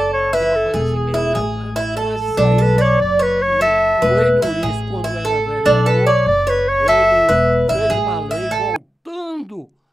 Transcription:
Already playing: upright bass F#1, cuban tres A4, clarinet D5
0.13 clarinet C#5
0.33 cuban tres E4, clarinet B4
0.56 clarinet A4
0.74 upright bass E1, cuban tres G#4
0.96 clarinet G#4
1.14 cuban tres E4
1.35 upright bass A1, cuban tres G#4
1.76 cuban tres E4
1.97 cuban tres A4
2.20 clarinet A4
2.37 upright bass B1, cuban tres D4
2.58 cuban tres A4, clarinet B4
2.78 clarinet C#5, cuban tres D5
3.00 upright bass F#1, clarinet D5
3.19 clarinet B4, cuban tres C#5
3.42 clarinet C#5
3.61 cuban tres A4, clarinet E5
4.02 upright bass E1, cuban tres B4
4.42 upright bass G#1, cuban tres E4
4.63 upright bass A1, cuban tres G#4
5.04 cuban tres E4
5.25 cuban tres A4
5.46 clarinet A4
5.66 upright bass B1, cuban tres D4
5.86 cuban tres A4, clarinet B4
6.06 clarinet C#5, cuban tres D5
6.26 upright bass F#1, clarinet D5
6.47 clarinet B4, cuban tres C#5
6.68 clarinet C#5
6.88 cuban tres A4, clarinet E5
7.29 upright bass E1, cuban tres B4
7.69 upright bass G#1, cuban tres E4
7.90 upright bass A1, cuban tres G#4
8.31 cuban tres E4
8.51 cuban tres A4

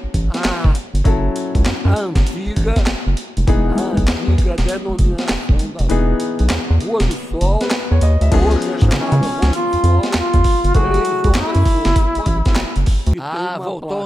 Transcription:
Already playing: grand piano F#3 C#4 E4 A4
0.03 analog synth bass A1
0.14 analog synth bass A1, kick, closed hi-hat
0.34 snare, closed hi-hat
0.44 analog synth bass F#1, snare, clap, closed hi-hat
0.64 analog synth bass F#1, kick
0.75 closed hi-hat
0.93 analog synth bass G1, closed hi-hat
1.04 analog synth bass F#1, grand piano F#3 C#4 E4 A4, kick, closed hi-hat
1.36 closed hi-hat
1.55 analog synth bass C#2, kick, closed hi-hat
1.65 analog synth bass F#2, snare, clap, closed hi-hat
1.85 analog synth bass F#2
1.96 closed hi-hat
2.15 analog synth bass F#1, kick, snare, closed hi-hat
2.27 closed hi-hat
2.46 analog synth bass A1
2.56 analog synth bass A1, kick, closed hi-hat
2.76 kick, snare, closed hi-hat
2.86 analog synth bass F#1, snare, clap, closed hi-hat
3.06 analog synth bass F#1
3.17 closed hi-hat
3.37 analog synth bass F1, closed hi-hat
3.47 analog synth bass E1, grand piano E3 B3 D#4 G#4, kick, closed hi-hat
3.78 closed hi-hat
3.97 analog synth bass B1, kick, closed hi-hat
4.07 analog synth bass E2, snare, clap, closed hi-hat
4.27 analog synth bass E2
4.38 kick, closed hi-hat
4.58 analog synth bass E1, snare, closed hi-hat
4.69 closed hi-hat
4.88 analog synth bass F#1
4.99 analog synth bass F#1, kick, closed hi-hat
5.18 snare, closed hi-hat
5.28 analog synth bass E1, snare, clap, closed hi-hat
5.49 analog synth bass E1, kick
5.59 closed hi-hat
5.79 analog synth bass F1, closed hi-hat
5.89 analog synth bass E1, grand piano E3 B3 D#4 G#4, closed hi-hat
6.20 closed hi-hat
6.39 analog synth bass B1, closed hi-hat
6.49 analog synth bass E2, snare, clap, closed hi-hat
6.70 analog synth bass E2
6.80 closed hi-hat
7.00 analog synth bass E1, snare, closed hi-hat
7.11 closed hi-hat
7.30 analog synth bass F#1
7.41 analog synth bass F#1, closed hi-hat
7.61 grand piano B4, snare, closed hi-hat
7.70 snare, clap, closed hi-hat
7.91 analog synth bass E2, grand piano C#5
8.01 analog synth bass D#2, grand piano D#5, closed hi-hat
8.21 analog synth bass D2, grand piano E5, closed hi-hat
8.31 analog synth bass C#2, grand piano F3 B3 C#4 G#4, kick, closed hi-hat, crash
8.51 closed hi-hat
8.62 closed hi-hat
8.81 analog synth bass G#2, kick, closed hi-hat
8.91 analog synth bass C#3, duduk C#4, snare, clap, closed hi-hat
9.12 analog synth bass C#3, closed hi-hat
9.23 open hi-hat
9.42 analog synth bass C#2, snare, closed hi-hat
9.53 duduk F4, closed hi-hat
9.73 analog synth bass F2, closed hi-hat
9.83 analog synth bass F2, closed hi-hat
10.03 snare, closed hi-hat
10.13 analog synth bass E2, duduk F4, snare, clap, closed hi-hat
10.33 analog synth bass E2, kick, closed hi-hat
10.44 kick, open hi-hat
10.64 analog synth bass G1, closed hi-hat
10.74 analog synth bass F#1, grand piano F#3 A3 E4 G#4, duduk F#4, kick, closed hi-hat
10.94 closed hi-hat
11.05 closed hi-hat
11.24 analog synth bass C#2, kick, closed hi-hat
11.34 analog synth bass F#2, duduk E4, snare, clap, closed hi-hat
11.55 analog synth bass F#2, closed hi-hat
11.65 kick, open hi-hat
11.85 analog synth bass F#1, snare, closed hi-hat
11.96 kick, closed hi-hat
12.15 analog synth bass A1, closed hi-hat
12.26 analog synth bass A1, kick, closed hi-hat
12.45 kick, snare, closed hi-hat
12.55 analog synth bass F#1, snare, clap, closed hi-hat
12.76 analog synth bass F#1, closed hi-hat
12.86 kick, open hi-hat
13.06 analog synth bass D2, closed hi-hat

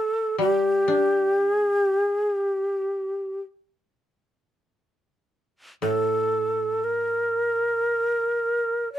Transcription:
Already playing: shakuhachi A4
0.38 koto G3, shakuhachi G4
0.88 koto D4
1.46 shakuhachi G#4
1.75 shakuhachi G4
2.06 shakuhachi G#4
2.35 shakuhachi G4
5.82 koto A2, shakuhachi A4
6.84 shakuhachi A#4
8.93 shakuhachi D5

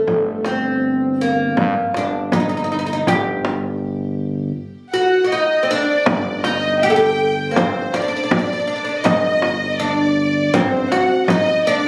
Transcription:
Already playing: oud A3
0.07 fm bass G1, frame drum
0.45 oud C4, frame drum
1.21 oud A#3
1.57 fm bass G2, frame drum
1.94 fm bass G1, oud D4, frame drum
2.32 oud D#4, frame drum
2.40 oud D#4
2.49 oud D#4
2.57 oud D#4
2.64 oud D#4
2.72 oud D#4
2.79 oud D#4
2.86 oud D#4
2.93 oud D#4
3.07 fm bass G1, oud G4, frame drum
3.45 frame drum
4.93 oud F#4, violin section F#5
5.24 oud F#4
5.31 oud D#4, violin section D#5
5.63 oud C4
5.68 oud D4, violin section D5
6.06 fm bass G1, frame drum
6.43 oud D#4, violin section D#5, frame drum
6.79 oud G4, violin section G5
6.90 oud A4
6.95 oud G4, violin section G5
7.51 oud A#3, violin section C5
7.56 fm bass G1, oud C4, frame drum
7.93 oud D4, violin section D5, frame drum
8.02 oud D4
8.08 oud D4
8.16 oud D4
8.24 oud D4
8.31 oud D4, frame drum
8.39 oud D4
8.46 oud D4
8.53 oud D4
8.60 oud D4
8.67 oud D4
8.76 oud D4
8.85 oud D4
8.89 oud D4
9.04 fm bass G1, oud D#4, violin section D#5, frame drum
9.42 frame drum
9.79 oud D4, violin section D5
10.53 fm bass G1, oud C4, violin section C5, frame drum
10.89 oud F#4, violin section F#5, frame drum
11.27 oud D#4, violin section D#5, frame drum
11.65 oud D4, violin section D5

